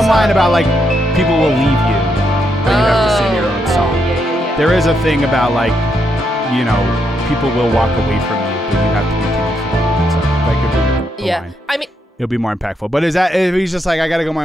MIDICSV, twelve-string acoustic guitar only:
0, 0, Header, 1, 2, 480
1, 0, Start_track
1, 0, Key_signature, 0, "major"
1, 0, Tempo, 504202
1, 618, Time_signature, 4, 2, 24, 8
1, 11850, End_track
2, 0, Start_track
2, 0, Title_t, "Twelve-string acoustic guitar"
2, 0, Program_c, 0, 25
2, 0, Note_on_c, 0, 60, 45
2, 0, Note_on_c, 0, 65, 50
2, 0, Note_on_c, 0, 69, 53
2, 123, Note_on_c, 0, 53, 84
2, 125, Note_off_c, 0, 60, 0
2, 132, Note_on_c, 0, 57, 81
2, 134, Note_off_c, 0, 65, 0
2, 137, Note_on_c, 0, 60, 85
2, 140, Note_off_c, 0, 69, 0
2, 146, Note_on_c, 0, 65, 94
2, 153, Note_on_c, 0, 69, 95
2, 359, Note_off_c, 0, 69, 0
2, 370, Note_on_c, 0, 69, 61
2, 371, Note_off_c, 0, 53, 0
2, 373, Note_off_c, 0, 65, 0
2, 375, Note_off_c, 0, 57, 0
2, 377, Note_off_c, 0, 60, 0
2, 384, Note_on_c, 0, 65, 50
2, 400, Note_on_c, 0, 60, 44
2, 599, Note_off_c, 0, 60, 0
2, 603, Note_on_c, 0, 57, 78
2, 605, Note_off_c, 0, 69, 0
2, 606, Note_on_c, 0, 45, 81
2, 610, Note_on_c, 0, 52, 83
2, 611, Note_on_c, 0, 60, 92
2, 615, Note_off_c, 0, 65, 0
2, 617, Note_on_c, 0, 69, 86
2, 619, Note_on_c, 0, 64, 89
2, 836, Note_off_c, 0, 69, 0
2, 843, Note_off_c, 0, 64, 0
2, 848, Note_on_c, 0, 69, 55
2, 849, Note_off_c, 0, 60, 0
2, 850, Note_off_c, 0, 57, 0
2, 851, Note_off_c, 0, 45, 0
2, 853, Note_off_c, 0, 52, 0
2, 855, Note_on_c, 0, 64, 55
2, 860, Note_on_c, 0, 60, 50
2, 875, Note_on_c, 0, 57, 49
2, 1081, Note_off_c, 0, 57, 0
2, 1081, Note_on_c, 0, 45, 85
2, 1088, Note_off_c, 0, 69, 0
2, 1089, Note_off_c, 0, 60, 0
2, 1090, Note_off_c, 0, 64, 0
2, 1093, Note_on_c, 0, 57, 82
2, 1094, Note_on_c, 0, 52, 85
2, 1099, Note_on_c, 0, 69, 89
2, 1101, Note_on_c, 0, 60, 87
2, 1101, Note_on_c, 0, 64, 87
2, 1329, Note_off_c, 0, 45, 0
2, 1329, Note_off_c, 0, 69, 0
2, 1335, Note_off_c, 0, 52, 0
2, 1335, Note_off_c, 0, 57, 0
2, 1339, Note_off_c, 0, 60, 0
2, 1339, Note_off_c, 0, 64, 0
2, 1341, Note_on_c, 0, 69, 59
2, 1355, Note_on_c, 0, 64, 57
2, 1362, Note_on_c, 0, 60, 54
2, 1366, Note_on_c, 0, 57, 43
2, 1549, Note_off_c, 0, 57, 0
2, 1561, Note_on_c, 0, 57, 65
2, 1574, Note_off_c, 0, 60, 0
2, 1578, Note_on_c, 0, 62, 63
2, 1579, Note_off_c, 0, 64, 0
2, 1579, Note_off_c, 0, 69, 0
2, 1583, Note_on_c, 0, 65, 65
2, 1597, Note_on_c, 0, 69, 75
2, 1796, Note_off_c, 0, 69, 0
2, 1808, Note_on_c, 0, 69, 56
2, 1809, Note_off_c, 0, 57, 0
2, 1815, Note_off_c, 0, 65, 0
2, 1817, Note_off_c, 0, 62, 0
2, 1826, Note_on_c, 0, 65, 52
2, 1835, Note_on_c, 0, 62, 49
2, 1838, Note_on_c, 0, 57, 42
2, 2050, Note_off_c, 0, 57, 0
2, 2052, Note_off_c, 0, 69, 0
2, 2053, Note_on_c, 0, 45, 97
2, 2059, Note_off_c, 0, 62, 0
2, 2061, Note_off_c, 0, 65, 0
2, 2062, Note_on_c, 0, 50, 88
2, 2062, Note_on_c, 0, 57, 100
2, 2070, Note_on_c, 0, 62, 92
2, 2074, Note_on_c, 0, 69, 104
2, 2078, Note_on_c, 0, 65, 103
2, 2270, Note_off_c, 0, 69, 0
2, 2281, Note_on_c, 0, 69, 68
2, 2286, Note_off_c, 0, 62, 0
2, 2287, Note_off_c, 0, 65, 0
2, 2295, Note_off_c, 0, 45, 0
2, 2298, Note_on_c, 0, 62, 55
2, 2299, Note_off_c, 0, 50, 0
2, 2299, Note_off_c, 0, 57, 0
2, 2299, Note_on_c, 0, 65, 64
2, 2311, Note_on_c, 0, 57, 57
2, 2517, Note_on_c, 0, 46, 82
2, 2521, Note_off_c, 0, 62, 0
2, 2522, Note_on_c, 0, 53, 91
2, 2528, Note_off_c, 0, 65, 0
2, 2529, Note_off_c, 0, 57, 0
2, 2529, Note_off_c, 0, 69, 0
2, 2533, Note_on_c, 0, 58, 91
2, 2533, Note_on_c, 0, 62, 97
2, 2540, Note_on_c, 0, 65, 93
2, 2540, Note_on_c, 0, 70, 95
2, 2760, Note_off_c, 0, 70, 0
2, 2767, Note_off_c, 0, 46, 0
2, 2769, Note_off_c, 0, 53, 0
2, 2772, Note_on_c, 0, 70, 61
2, 2773, Note_off_c, 0, 65, 0
2, 2775, Note_off_c, 0, 58, 0
2, 2775, Note_off_c, 0, 62, 0
2, 2784, Note_on_c, 0, 65, 55
2, 2793, Note_on_c, 0, 62, 52
2, 2802, Note_on_c, 0, 58, 52
2, 3008, Note_on_c, 0, 46, 79
2, 3010, Note_off_c, 0, 58, 0
2, 3011, Note_off_c, 0, 62, 0
2, 3013, Note_off_c, 0, 65, 0
2, 3014, Note_off_c, 0, 70, 0
2, 3017, Note_on_c, 0, 53, 87
2, 3022, Note_on_c, 0, 58, 84
2, 3023, Note_on_c, 0, 62, 81
2, 3024, Note_on_c, 0, 65, 97
2, 3034, Note_on_c, 0, 70, 94
2, 3249, Note_off_c, 0, 70, 0
2, 3252, Note_off_c, 0, 46, 0
2, 3257, Note_off_c, 0, 53, 0
2, 3260, Note_off_c, 0, 58, 0
2, 3260, Note_off_c, 0, 62, 0
2, 3260, Note_on_c, 0, 70, 66
2, 3261, Note_off_c, 0, 65, 0
2, 3273, Note_on_c, 0, 65, 58
2, 3292, Note_on_c, 0, 62, 57
2, 3297, Note_on_c, 0, 58, 52
2, 3491, Note_off_c, 0, 58, 0
2, 3495, Note_on_c, 0, 57, 69
2, 3499, Note_off_c, 0, 70, 0
2, 3501, Note_off_c, 0, 62, 0
2, 3503, Note_off_c, 0, 65, 0
2, 3505, Note_on_c, 0, 60, 66
2, 3514, Note_on_c, 0, 65, 74
2, 3527, Note_on_c, 0, 69, 80
2, 3716, Note_off_c, 0, 69, 0
2, 3728, Note_on_c, 0, 69, 57
2, 3737, Note_off_c, 0, 57, 0
2, 3738, Note_off_c, 0, 65, 0
2, 3741, Note_off_c, 0, 60, 0
2, 3750, Note_on_c, 0, 65, 57
2, 3757, Note_on_c, 0, 60, 44
2, 3957, Note_off_c, 0, 60, 0
2, 3960, Note_off_c, 0, 65, 0
2, 3960, Note_on_c, 0, 53, 90
2, 3968, Note_on_c, 0, 57, 96
2, 3968, Note_on_c, 0, 60, 96
2, 3969, Note_off_c, 0, 69, 0
2, 3971, Note_on_c, 0, 65, 91
2, 3981, Note_on_c, 0, 69, 100
2, 4175, Note_off_c, 0, 69, 0
2, 4187, Note_on_c, 0, 69, 57
2, 4189, Note_off_c, 0, 65, 0
2, 4201, Note_on_c, 0, 65, 52
2, 4209, Note_off_c, 0, 53, 0
2, 4210, Note_off_c, 0, 60, 0
2, 4213, Note_off_c, 0, 57, 0
2, 4222, Note_on_c, 0, 60, 48
2, 4435, Note_on_c, 0, 45, 85
2, 4443, Note_off_c, 0, 60, 0
2, 4443, Note_off_c, 0, 69, 0
2, 4443, Note_on_c, 0, 52, 84
2, 4450, Note_off_c, 0, 65, 0
2, 4454, Note_on_c, 0, 60, 81
2, 4457, Note_on_c, 0, 57, 89
2, 4465, Note_on_c, 0, 64, 93
2, 4465, Note_on_c, 0, 69, 93
2, 4678, Note_off_c, 0, 69, 0
2, 4687, Note_off_c, 0, 45, 0
2, 4687, Note_off_c, 0, 64, 0
2, 4690, Note_on_c, 0, 69, 58
2, 4691, Note_off_c, 0, 52, 0
2, 4697, Note_off_c, 0, 60, 0
2, 4698, Note_off_c, 0, 57, 0
2, 4698, Note_on_c, 0, 64, 55
2, 4707, Note_on_c, 0, 60, 58
2, 4714, Note_on_c, 0, 57, 56
2, 4921, Note_on_c, 0, 45, 79
2, 4926, Note_off_c, 0, 57, 0
2, 4928, Note_off_c, 0, 60, 0
2, 4933, Note_off_c, 0, 64, 0
2, 4933, Note_on_c, 0, 52, 88
2, 4935, Note_off_c, 0, 69, 0
2, 4938, Note_on_c, 0, 57, 87
2, 4940, Note_on_c, 0, 60, 89
2, 4944, Note_on_c, 0, 64, 88
2, 4947, Note_on_c, 0, 69, 92
2, 5145, Note_off_c, 0, 69, 0
2, 5156, Note_off_c, 0, 64, 0
2, 5156, Note_on_c, 0, 69, 66
2, 5163, Note_off_c, 0, 60, 0
2, 5168, Note_on_c, 0, 64, 57
2, 5171, Note_off_c, 0, 45, 0
2, 5174, Note_on_c, 0, 60, 53
2, 5177, Note_off_c, 0, 52, 0
2, 5179, Note_off_c, 0, 57, 0
2, 5189, Note_on_c, 0, 57, 56
2, 5391, Note_off_c, 0, 57, 0
2, 5402, Note_on_c, 0, 57, 77
2, 5408, Note_off_c, 0, 69, 0
2, 5409, Note_off_c, 0, 60, 0
2, 5413, Note_on_c, 0, 62, 72
2, 5414, Note_off_c, 0, 64, 0
2, 5422, Note_on_c, 0, 65, 76
2, 5430, Note_on_c, 0, 69, 85
2, 5628, Note_off_c, 0, 69, 0
2, 5640, Note_on_c, 0, 69, 62
2, 5641, Note_off_c, 0, 65, 0
2, 5652, Note_off_c, 0, 57, 0
2, 5652, Note_off_c, 0, 62, 0
2, 5652, Note_on_c, 0, 65, 52
2, 5664, Note_on_c, 0, 62, 52
2, 5672, Note_on_c, 0, 57, 47
2, 5874, Note_on_c, 0, 45, 88
2, 5875, Note_off_c, 0, 57, 0
2, 5883, Note_off_c, 0, 69, 0
2, 5883, Note_on_c, 0, 50, 92
2, 5884, Note_off_c, 0, 65, 0
2, 5886, Note_off_c, 0, 62, 0
2, 5886, Note_on_c, 0, 57, 98
2, 5895, Note_on_c, 0, 65, 86
2, 5895, Note_on_c, 0, 69, 92
2, 5897, Note_on_c, 0, 62, 97
2, 6108, Note_off_c, 0, 69, 0
2, 6117, Note_off_c, 0, 65, 0
2, 6119, Note_on_c, 0, 69, 66
2, 6128, Note_off_c, 0, 45, 0
2, 6128, Note_off_c, 0, 62, 0
2, 6129, Note_on_c, 0, 65, 59
2, 6132, Note_off_c, 0, 50, 0
2, 6134, Note_off_c, 0, 57, 0
2, 6140, Note_on_c, 0, 62, 52
2, 6153, Note_on_c, 0, 57, 50
2, 6353, Note_on_c, 0, 46, 93
2, 6361, Note_off_c, 0, 62, 0
2, 6362, Note_on_c, 0, 53, 87
2, 6364, Note_off_c, 0, 65, 0
2, 6365, Note_off_c, 0, 57, 0
2, 6369, Note_on_c, 0, 58, 92
2, 6370, Note_off_c, 0, 69, 0
2, 6372, Note_on_c, 0, 62, 99
2, 6374, Note_on_c, 0, 70, 100
2, 6376, Note_on_c, 0, 65, 100
2, 6597, Note_off_c, 0, 70, 0
2, 6608, Note_off_c, 0, 46, 0
2, 6609, Note_on_c, 0, 70, 59
2, 6612, Note_off_c, 0, 53, 0
2, 6613, Note_off_c, 0, 65, 0
2, 6615, Note_off_c, 0, 58, 0
2, 6617, Note_off_c, 0, 62, 0
2, 6624, Note_on_c, 0, 65, 62
2, 6629, Note_on_c, 0, 62, 54
2, 6641, Note_on_c, 0, 58, 55
2, 6827, Note_off_c, 0, 58, 0
2, 6836, Note_on_c, 0, 46, 89
2, 6837, Note_off_c, 0, 62, 0
2, 6839, Note_on_c, 0, 58, 95
2, 6840, Note_on_c, 0, 53, 82
2, 6843, Note_off_c, 0, 65, 0
2, 6849, Note_on_c, 0, 62, 97
2, 6851, Note_off_c, 0, 70, 0
2, 6855, Note_on_c, 0, 65, 94
2, 6863, Note_on_c, 0, 70, 104
2, 7078, Note_off_c, 0, 70, 0
2, 7089, Note_off_c, 0, 46, 0
2, 7089, Note_on_c, 0, 70, 63
2, 7090, Note_off_c, 0, 58, 0
2, 7090, Note_off_c, 0, 65, 0
2, 7091, Note_off_c, 0, 53, 0
2, 7095, Note_off_c, 0, 62, 0
2, 7101, Note_on_c, 0, 65, 60
2, 7108, Note_on_c, 0, 62, 58
2, 7113, Note_on_c, 0, 58, 53
2, 7319, Note_off_c, 0, 58, 0
2, 7323, Note_on_c, 0, 57, 67
2, 7333, Note_off_c, 0, 62, 0
2, 7335, Note_off_c, 0, 70, 0
2, 7337, Note_off_c, 0, 65, 0
2, 7337, Note_on_c, 0, 60, 72
2, 7348, Note_on_c, 0, 65, 79
2, 7350, Note_on_c, 0, 69, 78
2, 7548, Note_off_c, 0, 69, 0
2, 7560, Note_on_c, 0, 69, 62
2, 7570, Note_off_c, 0, 65, 0
2, 7572, Note_off_c, 0, 57, 0
2, 7579, Note_off_c, 0, 60, 0
2, 7582, Note_on_c, 0, 65, 57
2, 7593, Note_on_c, 0, 60, 49
2, 7803, Note_off_c, 0, 60, 0
2, 7803, Note_on_c, 0, 53, 85
2, 7809, Note_off_c, 0, 65, 0
2, 7811, Note_off_c, 0, 69, 0
2, 7814, Note_on_c, 0, 60, 93
2, 7817, Note_on_c, 0, 57, 89
2, 7820, Note_on_c, 0, 65, 109
2, 7826, Note_on_c, 0, 69, 106
2, 8036, Note_off_c, 0, 69, 0
2, 8048, Note_on_c, 0, 69, 69
2, 8052, Note_off_c, 0, 53, 0
2, 8053, Note_off_c, 0, 65, 0
2, 8058, Note_off_c, 0, 60, 0
2, 8059, Note_off_c, 0, 57, 0
2, 8064, Note_on_c, 0, 65, 60
2, 8075, Note_on_c, 0, 60, 51
2, 8290, Note_on_c, 0, 52, 91
2, 8291, Note_off_c, 0, 60, 0
2, 8293, Note_on_c, 0, 45, 90
2, 8294, Note_off_c, 0, 69, 0
2, 8295, Note_off_c, 0, 65, 0
2, 8298, Note_on_c, 0, 57, 94
2, 8299, Note_on_c, 0, 64, 88
2, 8302, Note_on_c, 0, 60, 99
2, 8306, Note_on_c, 0, 69, 98
2, 8515, Note_off_c, 0, 69, 0
2, 8526, Note_on_c, 0, 69, 66
2, 8530, Note_off_c, 0, 64, 0
2, 8536, Note_off_c, 0, 52, 0
2, 8537, Note_off_c, 0, 45, 0
2, 8539, Note_off_c, 0, 57, 0
2, 8542, Note_off_c, 0, 60, 0
2, 8542, Note_on_c, 0, 64, 64
2, 8553, Note_on_c, 0, 60, 52
2, 8557, Note_on_c, 0, 57, 54
2, 8766, Note_off_c, 0, 57, 0
2, 8767, Note_on_c, 0, 45, 97
2, 8774, Note_off_c, 0, 60, 0
2, 8774, Note_off_c, 0, 69, 0
2, 8775, Note_on_c, 0, 52, 85
2, 8776, Note_off_c, 0, 64, 0
2, 8778, Note_on_c, 0, 57, 93
2, 8786, Note_on_c, 0, 60, 91
2, 8787, Note_on_c, 0, 64, 98
2, 8789, Note_on_c, 0, 69, 96
2, 8998, Note_off_c, 0, 69, 0
2, 9006, Note_off_c, 0, 64, 0
2, 9009, Note_on_c, 0, 69, 68
2, 9013, Note_off_c, 0, 45, 0
2, 9017, Note_off_c, 0, 52, 0
2, 9017, Note_off_c, 0, 60, 0
2, 9018, Note_on_c, 0, 64, 65
2, 9019, Note_off_c, 0, 57, 0
2, 9029, Note_on_c, 0, 60, 55
2, 9040, Note_on_c, 0, 57, 54
2, 9238, Note_off_c, 0, 57, 0
2, 9250, Note_on_c, 0, 57, 68
2, 9254, Note_off_c, 0, 69, 0
2, 9259, Note_off_c, 0, 64, 0
2, 9264, Note_off_c, 0, 60, 0
2, 9268, Note_on_c, 0, 62, 70
2, 9276, Note_on_c, 0, 69, 79
2, 9277, Note_on_c, 0, 65, 72
2, 9472, Note_off_c, 0, 69, 0
2, 9484, Note_on_c, 0, 69, 64
2, 9494, Note_off_c, 0, 57, 0
2, 9496, Note_off_c, 0, 65, 0
2, 9497, Note_off_c, 0, 62, 0
2, 9507, Note_on_c, 0, 65, 61
2, 9508, Note_on_c, 0, 62, 55
2, 9521, Note_on_c, 0, 57, 48
2, 9725, Note_off_c, 0, 57, 0
2, 9728, Note_off_c, 0, 62, 0
2, 9730, Note_on_c, 0, 50, 97
2, 9731, Note_off_c, 0, 69, 0
2, 9733, Note_off_c, 0, 65, 0
2, 9734, Note_on_c, 0, 45, 99
2, 9736, Note_on_c, 0, 57, 89
2, 9740, Note_on_c, 0, 62, 102
2, 9745, Note_on_c, 0, 65, 98
2, 9750, Note_on_c, 0, 69, 94
2, 9947, Note_off_c, 0, 69, 0
2, 9959, Note_on_c, 0, 69, 62
2, 9961, Note_off_c, 0, 65, 0
2, 9964, Note_off_c, 0, 62, 0
2, 9972, Note_on_c, 0, 65, 60
2, 9974, Note_off_c, 0, 50, 0
2, 9975, Note_on_c, 0, 62, 55
2, 9976, Note_off_c, 0, 45, 0
2, 9977, Note_off_c, 0, 57, 0
2, 9989, Note_on_c, 0, 57, 58
2, 10202, Note_on_c, 0, 48, 76
2, 10207, Note_on_c, 0, 52, 80
2, 10208, Note_off_c, 0, 69, 0
2, 10210, Note_off_c, 0, 57, 0
2, 10210, Note_off_c, 0, 62, 0
2, 10212, Note_off_c, 0, 65, 0
2, 10214, Note_on_c, 0, 55, 90
2, 10214, Note_on_c, 0, 60, 85
2, 10216, Note_on_c, 0, 64, 89
2, 10221, Note_on_c, 0, 72, 89
2, 10402, Note_off_c, 0, 48, 0
2, 10404, Note_off_c, 0, 52, 0
2, 10408, Note_off_c, 0, 55, 0
2, 10408, Note_off_c, 0, 60, 0
2, 10409, Note_off_c, 0, 64, 0
2, 10411, Note_off_c, 0, 72, 0
2, 11850, End_track
0, 0, End_of_file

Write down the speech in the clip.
some line about like people will leave you, but you have to sing your oh, own Oh, song. Oh yeah, yeah, yeah. there is a thing about like you know people will walk away from you but you have to continue singing your own song if i could remember the, the yeah. line I mean, it'll be more impactful but is that if he's just like i gotta go my